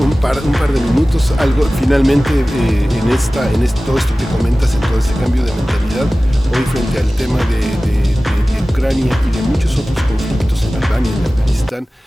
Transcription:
Already playing: A2 E3
0.01 A1 G#2, snare, closed hi-hat, mid tom
0.11 A2, kick, closed hi-hat, ride
0.23 A1, snare, closed hi-hat
0.33 A1, closed hi-hat, open hi-hat, ride
0.44 A1 C3, closed hi-hat, mid tom
0.54 kick, snare, clap, closed hi-hat, ride
0.66 A1, snare, closed hi-hat
0.76 A1 A3, closed hi-hat, open hi-hat, ride
0.87 A1 E3, closed hi-hat, mid tom
0.97 A2, kick, closed hi-hat, ride
1.09 A2 C3, snare, closed hi-hat
1.18 A1 G#2, closed hi-hat, mid tom, open hi-hat, ride
1.30 A1 C3, closed hi-hat
1.40 B2, kick, snare, clap, closed hi-hat, ride
1.51 A2, closed hi-hat
1.62 E1 A3, closed hi-hat, open hi-hat, ride
1.73 A1 E3, closed hi-hat, mid tom
1.83 A2, kick, closed hi-hat, ride
1.94 A1, snare, closed hi-hat
2.05 A1, closed hi-hat, open hi-hat, ride
2.16 A1 C3, closed hi-hat, mid tom
2.26 kick, snare, clap, closed hi-hat, ride
2.37 A1, snare, closed hi-hat
2.47 A1 A3, closed hi-hat, open hi-hat, ride
2.59 A1 E3, closed hi-hat, mid tom
2.69 A2, kick, closed hi-hat, ride
2.80 A1 C3, closed hi-hat
2.90 A1 G#2, snare, closed hi-hat, mid tom, open hi-hat, ride
3.01 A1 C3, closed hi-hat
3.12 B2, kick, snare, clap, closed hi-hat, ride
3.23 A1 A2, closed hi-hat
3.33 A1 A3, closed hi-hat, open hi-hat, ride
3.44 A1 E3, snare, closed hi-hat, mid tom
3.54 A2, kick, closed hi-hat, ride
3.66 A1, snare, closed hi-hat
3.76 A1, closed hi-hat, open hi-hat, ride
3.87 A1 C3, closed hi-hat, mid tom
3.97 kick, snare, clap, closed hi-hat, ride
4.08 A1, snare, closed hi-hat
4.19 A1 A3, closed hi-hat, open hi-hat, ride
4.30 A1 E3, closed hi-hat, mid tom
4.40 A2, kick, closed hi-hat, ride
4.51 A2 C3, snare, closed hi-hat
4.62 A1 G#2, closed hi-hat, mid tom, open hi-hat, ride
4.73 A1 C3, closed hi-hat
4.83 B2, kick, snare, clap, closed hi-hat, ride
4.94 A2, closed hi-hat
5.04 E1 A3, closed hi-hat, open hi-hat, ride
5.16 A1 E3, closed hi-hat, mid tom
5.26 A2, kick, closed hi-hat, ride
5.37 A1, snare, closed hi-hat
5.47 A1, closed hi-hat, open hi-hat, ride
5.59 A1 C3, closed hi-hat, mid tom
5.69 kick, snare, clap, closed hi-hat, ride
5.80 A1, snare, closed hi-hat
5.89 A1 A3, closed hi-hat, open hi-hat, ride
6.01 A1 E3, closed hi-hat, mid tom
6.11 A2, kick, closed hi-hat, ride
6.23 E1 C3, closed hi-hat
6.33 A1 G#2, closed hi-hat, mid tom, open hi-hat, ride
6.44 A1 C3, snare, closed hi-hat
6.54 B2, snare, clap, closed hi-hat, ride
6.66 E1 A2, snare, closed hi-hat, mid tom
6.76 E1 A3, snare, closed hi-hat, open hi-hat, ride
6.82 snare, closed hi-hat
6.87 E1 E3, snare, closed hi-hat, mid tom
6.92 snare, closed hi-hat
6.97 A2 E3, kick, closed hi-hat, ride, crash
7.09 A1, snare, closed hi-hat
7.19 A1, closed hi-hat, open hi-hat, ride
7.30 A1 C3, closed hi-hat, mid tom
7.40 A2, kick, snare, clap, closed hi-hat, ride
7.51 A1, snare, closed hi-hat
7.62 A1 A3, closed hi-hat, open hi-hat, ride
7.73 A1 E3, closed hi-hat, mid tom
7.83 A2, kick, closed hi-hat, ride
7.94 A2 C3, snare, closed hi-hat
8.04 A1 G#2, closed hi-hat, mid tom, open hi-hat, ride
8.16 A1 C3, closed hi-hat
8.26 B2, kick, snare, clap, closed hi-hat, ride
8.37 A2, closed hi-hat
8.47 E1 A3, closed hi-hat, open hi-hat, ride
8.59 A1 E3, closed hi-hat, mid tom
8.69 A2, kick, closed hi-hat, ride
8.80 A1, snare, closed hi-hat
8.90 A1, closed hi-hat, open hi-hat, ride
9.02 A1 C3, closed hi-hat, mid tom
9.11 A2, kick, snare, clap, closed hi-hat, ride
9.23 A1, snare, closed hi-hat
9.33 A1 A3, closed hi-hat, open hi-hat, ride
9.44 A1 E3, closed hi-hat, mid tom
9.55 A2, kick, closed hi-hat, ride
9.66 A1 C3, closed hi-hat
9.76 A1 G#2, snare, closed hi-hat, mid tom, open hi-hat, ride
9.87 A1 C3, closed hi-hat
9.97 B2, kick, snare, clap, closed hi-hat, ride
10.09 A1 A2, closed hi-hat
10.18 A1 A3, closed hi-hat, open hi-hat, ride
10.30 A1 E3, snare, closed hi-hat, mid tom
10.40 A2, kick, closed hi-hat, ride
10.51 A1, snare, closed hi-hat
10.61 A1, closed hi-hat, open hi-hat, ride
10.73 A1 C3, closed hi-hat, mid tom
10.83 A2, kick, snare, clap, closed hi-hat, ride
10.94 A1, snare, closed hi-hat
11.05 A1 A3, closed hi-hat, open hi-hat, ride
11.15 A1 E3, closed hi-hat, mid tom
11.25 A2, kick, closed hi-hat, ride
11.37 A2 C3, snare, closed hi-hat
11.47 A1 G#2, closed hi-hat, mid tom, open hi-hat, ride
11.59 A1 C3, closed hi-hat

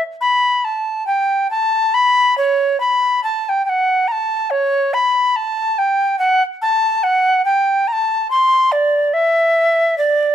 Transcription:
0.21 B5
0.65 A5
1.07 G5
1.51 A5
1.94 B5
2.38 C#5
2.80 B5
3.24 A5
3.45 A5
3.49 G5
3.66 F#5 G5
4.08 A#5
4.12 A5
4.51 C#5
4.94 B5
5.36 A5
5.78 G5
6.19 F#5
6.62 A5
7.03 F#5
7.45 G5
7.88 A#5
7.93 A5
8.31 C6
8.72 D5
9.14 E5
9.98 D5

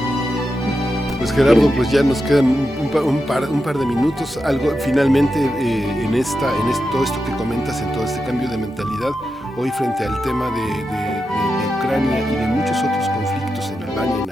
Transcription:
Already playing: B1 B2 B3 D4 G4 B4 B5
0.36 A5
0.57 B3 D4 G4 B4 G5
1.19 C2 C3 A3 E4 A4 E5
1.40 G5
1.61 A5
1.82 C#2 C#3 A3 E4 A4 E5 G5
2.02 F#5
2.16 F#4
2.24 E5
2.45 D2 D3 A3 G4 A4 D5
3.10 D3 A3 F#4 A4 D5
3.32 F#3
3.53 G3
3.74 G1 G4 B5
3.95 D4 G4 D5 G5
4.16 D4 G4 D5 F#5
4.36 D2 B4 E5
4.58 D4 G4 D5
4.80 D4 G4 D5
5.01 G1 A5
5.22 D4 F#4 D5
5.43 D4 F#4 D5
5.64 G1 D4
5.84 D4 F#4 D5
6.04 D4 F#4 D5
6.24 G1 D4 E4 G4 D5 B5
6.47 C6
6.87 B1 D4 G4 D5 B5
7.10 A5
7.30 G5
7.50 D2 D4 F#4 A4 D5 F#5
8.79 G1 D6
9.01 C6
9.21 D4 B4 D5 B5
9.42 B1 G4 A5
9.64 G5
9.84 D4 G4 D5
10.05 C2 A4 E6
10.28 C6
10.46 C4 G4 E5 B5
10.66 D2 A5
10.88 F#5
11.07 A3 F#4 C5
11.27 E2 G3 G4 B4 B5
11.49 A5
11.58 C5
11.70 G5
11.91 D2 A3 D4 A4 D5 F#5
12.12 E5
12.34 F#5
12.55 G2 B3 D4 B4 D5 G5
13.21 D4
13.44 B3
13.66 A3
13.87 C2 C4 E4 G4 C5 G5
14.08 E4 G4 C5

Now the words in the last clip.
Pues Gerardo, pues ya nos quedan un, par, un par de minutos. Algo finalmente eh, en esta, en todo esto que comentas, en todo este cambio de mentalidad, hoy frente al tema de, de, Ucrania y de muchos otros conflictos en Albania, en